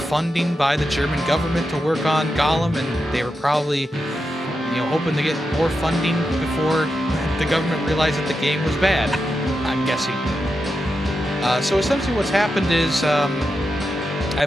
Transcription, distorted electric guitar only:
0.77 0.96 D2 loud
0.77 0.97 A2 medium
0.77 0.98 D3 loud
0.96 1.34 F2 medium
0.96 1.33 C3 medium
0.96 1.36 F3 medium
1.34 1.53 C3 medium
1.34 1.55 G3 loud
1.34 1.55 C4 loud
1.54 1.75 F2 medium
1.54 1.75 C3 loud
1.54 1.76 F3 loud
1.75 muted distorted electric guitar stroke medium
1.94 2.32 D2 loud
1.94 2.33 A2 loud
1.94 2.34 D3 loud
2.33 2.52 D2 loud
2.33 2.53 A2 loud
2.33 2.55 D3 loud
2.54 2.70 D2 medium
2.54 2.71 A2 medium
2.73 2.91 G2 medium
2.73 2.92 D3 loud
2.73 2.93 G3 loud
2.92 3.13 D2 medium
2.92 3.13 A2 medium
2.92 3.14 D3 loud
3.93 4.12 D2 medium
3.93 4.13 A2 medium
3.93 4.13 D3 loud
4.13 4.51 F2 medium
4.13 4.51 C3 loud
4.13 4.53 F3 loud
4.51 4.90 C3 loud
4.51 4.91 G3 medium
4.51 4.92 C4 loud
4.91 5.10 F2 medium
4.91 5.11 C3 medium
4.91 5.12 F3 loud
5.11 5.49 D2 loud
5.11 5.51 A2 loud
5.11 5.51 D3 loud
5.50 5.89 D2 medium
5.50 5.73 A2 medium
5.54 5.69 D3 loud
5.70 5.91 A2 medium
5.70 5.92 D3 medium
5.90 6.29 D2 loud
5.90 6.12 A2 loud
5.90 6.08 D3 loud
6.10 6.30 A2 medium
6.10 6.29 D3 medium
6.29 6.67 C3 loud
6.29 6.50 G3 loud
6.29 6.46 C4 loud
6.48 6.69 G3 medium
6.48 6.70 C4 medium
6.68 7.07 C3 medium
6.68 7.08 G3 medium
6.68 7.09 C4 medium
7.08 7.45 G2 medium
7.08 7.29 D3 loud
7.08 7.26 G3 loud
7.27 7.47 D3 medium
7.27 7.48 G3 medium
7.46 7.87 G2 loud
7.46 7.68 D3 loud
7.46 7.64 G3 loud
7.65 8.07 D3 medium
7.65 8.04 G3 medium
8.05 8.26 D3 medium
8.05 8.28 G3 medium
8.25 8.64 G2 medium
8.25 8.66 D3 medium
8.29 8.67 G3 medium
8.64 9.03 D2 medium
8.64 8.88 A2 loud
8.64 8.84 D3 loud
8.86 9.05 A2 medium
8.86 9.07 D3 medium
9.04 9.43 D2 loud
9.04 9.27 A2 loud
9.09 9.24 D3 loud
9.25 9.45 A2 medium
9.25 9.44 D3 medium
9.44 9.83 C3 medium
9.44 9.67 G3 loud
9.44 9.63 C4 loud
9.64 9.85 G3 medium
9.64 9.87 C4 medium
9.84 10.23 C3 medium
9.84 10.24 G3 medium
9.84 10.25 C4 medium
10.24 10.63 G2 loud
10.24 10.46 D3 loud
10.24 10.42 G3 loud
10.43 10.64 D3 medium
10.43 10.66 G3 medium
10.64 11.04 G2 loud
10.64 10.86 D3 loud
10.64 10.83 G3 loud
10.84 11.26 D3 medium
10.84 11.22 G3 medium
11.24 11.44 D3 medium
11.24 11.46 G3 medium
11.44 11.82 G2 medium
11.44 11.83 D3 medium
11.44 11.84 G3 medium
11.83 12.20 D2 loud
11.83 12.06 A2 loud
11.83 12.02 D3 medium
12.03 12.23 A2 medium
12.03 12.24 D3 medium
12.21 12.60 D2 medium
12.21 12.44 A2 loud
12.21 12.40 D3 loud
12.41 12.63 A2 medium
12.41 12.61 D3 medium
12.61 12.99 C3 medium
12.61 12.85 G3 loud
12.61 12.81 C4 loud
12.82 13.01 G3 medium
12.82 13.03 C4 medium
13.00 13.39 C3 medium
13.00 13.41 G3 medium
13.04 13.41 C4 medium
13.39 13.78 G2 loud
13.39 13.63 D3 medium
13.43 13.59 G3 loud
13.60 13.80 D3 medium
13.60 13.82 G3 medium
13.79 14.19 G2 loud
13.79 14.01 D3 loud
13.79 13.98 G3 loud
13.99 14.40 D3 medium
13.99 14.37 G3 medium

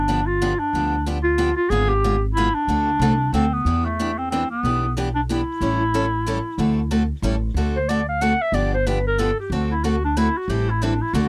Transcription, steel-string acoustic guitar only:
0.08 0.19 D3 medium
0.08 0.19 F3 medium
0.08 0.19 B3 medium
0.08 0.19 D4 medium
0.08 0.20 G4 medium
0.42 0.52 D3 medium
0.42 0.52 F3 medium
0.42 0.52 B3 medium
0.42 0.52 D4 medium
0.42 0.52 G4 medium
0.75 0.94 D3 medium
0.75 0.94 F3 medium
0.75 0.94 B3 medium
0.75 0.95 D4 medium
0.75 0.95 G4 medium
1.06 1.17 D3 medium
1.06 1.17 F3 medium
1.06 1.17 B3 medium
1.06 1.17 D4 medium
1.06 1.18 G4 medium
1.38 1.49 D3 medium
1.38 1.49 F3 medium
1.38 1.49 B3 medium
1.38 1.49 D4 loud
1.38 1.49 G4 loud
1.71 1.91 D3 medium
1.71 1.92 G#3 medium
1.71 1.92 B3 medium
1.71 1.92 F4 medium
1.71 1.92 G#4 medium
2.04 2.15 D3 medium
2.04 2.15 G#3 medium
2.04 2.15 B3 medium
2.04 2.15 F4 medium
2.04 2.15 G#4 medium
2.37 2.47 D3 medium
2.37 2.47 G#3 medium
2.37 2.48 B3 loud
2.37 2.48 F4 loud
2.37 2.48 G#4 loud
2.68 2.89 D3 medium
2.68 2.89 A3 medium
2.68 2.89 C4 medium
2.68 2.89 F#4 medium
2.68 2.90 A4 medium
3.02 3.12 D3 medium
3.02 3.12 A3 medium
3.02 3.12 C4 medium
3.02 3.13 F#4 medium
3.02 3.13 A4 medium
3.34 3.45 D3 medium
3.34 3.44 A3 medium
3.34 3.45 C4 medium
3.34 3.45 F#4 medium
3.34 3.45 A4 medium
3.66 3.86 E3 medium
3.66 3.87 B3 medium
3.66 3.87 D4 medium
3.66 3.87 G4 medium
3.99 4.10 E3 medium
3.99 4.10 B3 medium
3.99 4.10 D4 medium
3.99 4.10 G4 medium
4.32 4.43 E3 medium
4.32 4.43 B3 medium
4.32 4.43 D4 medium
4.32 4.43 G4 medium
4.65 4.85 E3 medium
4.65 4.84 B3 medium
4.65 4.85 D4 medium
4.65 4.85 G4 medium
4.97 5.07 E3 medium
4.97 5.08 B3 medium
4.97 5.08 D4 medium
4.97 5.08 G4 medium
5.29 5.40 E3 medium
5.29 5.40 B3 medium
5.29 5.40 D4 loud
5.29 5.40 G4 medium
5.61 5.82 E3 medium
5.61 5.82 G3 medium
5.61 5.82 C#4 medium
5.61 5.82 E4 medium
5.61 5.82 A4 medium
5.94 6.05 E3 medium
5.94 6.05 G3 medium
5.94 6.05 C#4 medium
5.94 6.05 E4 medium
5.94 6.05 A4 medium
6.26 6.37 E3 medium
6.26 6.38 G3 medium
6.26 6.37 C#4 medium
6.26 6.38 E4 medium
6.26 6.38 A4 loud
6.58 6.79 D3 medium
6.58 6.79 A3 medium
6.58 6.79 C4 medium
6.58 6.79 F#4 medium
6.58 6.79 A4 medium
6.91 7.02 D3 medium
6.91 7.02 A3 medium
6.91 7.02 C4 medium
6.91 7.02 F#4 medium
6.91 7.02 A4 loud
7.23 7.34 E3 medium
7.23 7.35 G3 medium
7.23 7.35 C#4 loud
7.23 7.35 E4 medium
7.23 7.35 A4 loud
7.57 7.77 D3 medium
7.57 7.77 A3 medium
7.57 7.77 C4 medium
7.57 7.77 F#4 medium
7.57 7.77 A4 medium
7.89 8.00 D3 medium
7.89 8.00 A3 medium
7.89 8.00 C4 medium
7.89 8.00 F#4 medium
7.89 8.00 A4 medium
8.21 8.32 D3 medium
8.21 8.32 A3 medium
8.21 8.32 C4 medium
8.21 8.33 F#4 medium
8.21 8.33 A4 medium
8.54 8.74 D3 medium
8.54 8.74 F3 medium
8.54 8.74 B3 medium
8.54 8.74 D4 medium
8.54 8.74 G4 medium
8.87 8.97 D3 medium
8.87 8.97 F3 medium
8.87 8.97 B3 medium
8.87 8.98 D4 medium
8.87 8.98 G4 medium
9.18 9.29 D3 medium
9.18 9.30 F3 medium
9.18 9.30 B3 medium
9.18 9.30 D4 loud
9.18 9.30 G4 loud
9.52 9.72 D3 medium
9.52 9.72 A3 medium
9.52 9.72 C4 medium
9.52 9.72 F#4 medium
9.52 9.72 A4 medium
9.84 9.95 D3 medium
9.84 9.95 A3 medium
9.84 9.95 C4 medium
9.84 9.95 F#4 medium
9.84 9.95 A4 medium
10.17 10.27 D3 medium
10.17 10.27 A3 loud
10.17 10.27 C4 loud
10.17 10.28 F#4 loud
10.17 10.27 A4 medium
10.49 10.69 E3 medium
10.49 10.69 G3 medium
10.49 10.69 C4 medium
10.49 10.70 E4 medium
10.49 10.70 A4 medium
10.82 10.92 E3 medium
10.82 10.92 G3 medium
10.82 10.93 C4 medium
10.82 10.93 E4 medium
10.82 10.93 A4 medium
11.14 11.25 D3 medium
11.14 11.25 A3 medium
11.14 11.25 C4 medium
11.14 11.25 F#4 medium
11.14 11.25 A4 medium

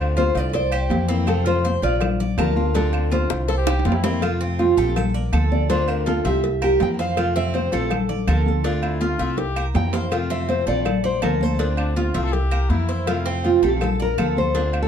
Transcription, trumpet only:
3.48 3.57 A4 loud
3.58 3.83 G4 loud
3.86 3.96 F4 medium
3.95 4.22 E4 medium
8.82 9.03 E4 medium
9.02 9.40 F4 loud
9.38 9.66 G4 loud
11.78 11.95 D4 medium
11.97 12.25 F4 medium
12.24 12.34 A4 loud
12.33 12.71 G4 loud
12.70 13.35 E4 medium

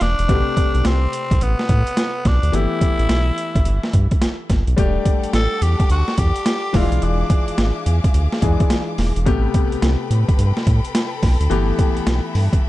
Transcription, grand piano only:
0.28 0.37 B2 medium
0.28 2.49 A3 medium
0.28 2.50 G4 medium
0.28 2.50 B4 medium
0.35 2.52 C3 medium
2.52 4.73 E3 medium
2.52 4.74 A3 medium
2.52 4.74 B3 medium
2.52 4.74 G4 medium
4.77 6.69 G3 medium
4.77 6.70 A3 medium
4.77 6.70 D4 medium
4.77 6.71 G4 medium
6.73 8.38 E3 medium
6.73 8.39 G#3 medium
6.73 8.39 D4 medium
6.73 6.83 E4 medium
6.82 8.43 F4 medium
8.42 9.26 E3 medium
8.42 9.26 G#3 medium
8.42 9.27 D4 medium
8.42 9.27 G#4 medium
9.25 11.46 C3 medium
9.25 11.47 A3 medium
9.25 11.47 B3 medium
9.25 11.47 G4 medium
11.50 12.69 E3 medium
11.50 12.69 A3 medium
11.50 12.69 B3 medium
11.50 12.69 G4 medium

